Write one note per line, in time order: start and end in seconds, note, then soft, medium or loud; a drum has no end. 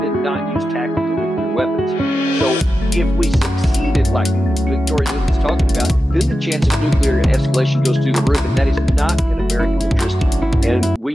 0.00 2.57 E3 medium
0.00 2.58 G#3 medium
0.00 2.57 C#4 medium
0.00 0.12 E4 medium
0.00 2.58 G#4 medium
0.14 0.33 F#4 medium
0.35 0.53 D4 medium
0.56 0.94 E4 medium
0.97 1.15 E4 loud
1.17 1.36 F#4 medium
1.38 1.56 E4 medium
1.58 1.77 E4 medium
1.78 1.97 F#4 medium
1.78 reverse cymbal medium
1.99 2.38 C#4 medium
2.40 2.59 E4 medium
2.61 3.31 F#1 loud
2.61 3.64 F#3 medium
2.61 kick loud
2.61 closed hi-hat medium
2.82 3.84 A3 medium
2.92 closed hi-hat medium
3.02 3.83 C#4 medium
3.23 closed hi-hat medium
3.34 3.63 F#2 loud
3.34 kick loud
3.43 4.46 F#4 loud
3.43 clap loud
3.43 closed hi-hat medium
3.64 3.86 F#1 loud
3.64 4.67 E4 medium
3.64 kick loud
3.74 closed hi-hat medium
3.84 3.95 G#1 loud
3.84 4.65 C#4 medium
3.95 4.47 F#2 loud
3.95 kick medium
4.05 4.45 A3 medium
4.05 closed hi-hat medium
4.25 5.28 F#3 medium
4.25 closed hi-hat medium
4.46 4.95 C#2 loud
4.46 5.49 A3 medium
4.57 closed hi-hat medium
4.67 5.48 C#4 medium
4.87 closed hi-hat medium
4.98 5.20 A1 loud
4.98 kick loud
5.07 5.90 F#4 loud
5.07 clap loud
5.07 closed hi-hat medium
5.18 5.28 E1 loud
5.28 5.50 F#1 loud
5.28 5.90 E4 medium
5.28 kick medium
5.49 5.59 C#2 loud
5.49 5.90 C#4 medium
5.49 cross-stick medium
5.59 5.82 F#1 loud
5.59 kick medium
5.69 5.90 A3 medium
5.69 closed hi-hat soft
5.75 closed hi-hat medium
5.80 5.89 F#2 loud
5.80 closed hi-hat medium
5.85 closed hi-hat medium
5.90 6.29 C#2 loud
5.90 6.93 C#3 loud
5.90 kick loud
6.10 7.13 E3 medium
6.21 closed hi-hat medium
6.31 7.12 G#3 medium
6.52 closed hi-hat medium
6.62 6.84 G#2 loud
6.62 kick medium
6.72 7.75 E4 loud
6.72 clap loud
6.72 closed hi-hat medium
6.83 6.92 C#3 loud
6.92 7.23 C#2 loud
6.92 7.95 C#4 medium
6.92 kick medium
7.03 closed hi-hat medium
7.13 7.94 G#3 medium
7.24 8.23 C#3 loud
7.24 kick medium
7.33 7.74 E3 medium
7.33 closed hi-hat medium
7.54 8.57 C#3 loud
7.54 closed hi-hat medium
7.75 8.78 E3 medium
7.85 closed hi-hat medium
7.96 8.76 G#3 medium
8.16 clap medium
8.16 closed hi-hat medium
8.27 8.49 C#2 loud
8.27 kick loud
8.36 9.19 E4 loud
8.36 clap loud
8.36 closed hi-hat medium
8.47 8.56 C#3 loud
8.57 8.87 C#2 loud
8.57 9.18 C#4 medium
8.57 kick medium
8.77 9.18 G#3 medium
8.77 cross-stick medium
8.88 9.17 C#2 loud
8.88 kick medium
8.98 9.18 E3 medium
8.98 closed hi-hat medium
9.09 closed hi-hat medium
9.18 9.88 F#1 loud
9.18 10.21 F#3 loud
9.18 9.37 E4 loud
9.18 kick loud
9.18 closed hi-hat medium
9.39 10.42 A3 medium
9.39 9.58 F#4 medium
9.50 closed hi-hat medium
9.59 10.41 C#4 medium
9.59 9.78 E4 medium
9.80 9.99 E4 medium
9.80 closed hi-hat medium
9.91 10.20 F#2 loud
9.91 kick loud
10.00 10.96 F#4 loud
10.00 10.19 F#4 medium
10.00 clap loud
10.00 closed hi-hat medium
10.21 10.43 F#1 loud
10.21 10.40 D4 medium
10.21 10.96 E4 medium
10.21 kick loud
10.32 closed hi-hat medium
10.42 10.52 G#1 loud
10.42 10.96 C#4 medium
10.42 10.81 E4 medium
10.53 10.96 F#2 loud
10.53 kick medium
10.62 10.96 A3 medium
10.62 closed hi-hat medium
10.83 10.96 F#3 medium
10.83 10.96 E4 loud
10.83 closed hi-hat medium